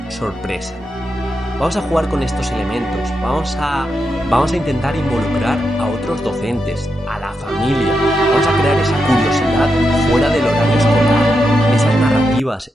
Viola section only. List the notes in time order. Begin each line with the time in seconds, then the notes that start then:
Already playing: A#3
0.32 F#3
0.84 E4
1.80 D4
3.68 C#4
4.59 B3
6.04 G3
7.46 E4
8.93 D4
9.41 B3
10.37 B3
11.86 A3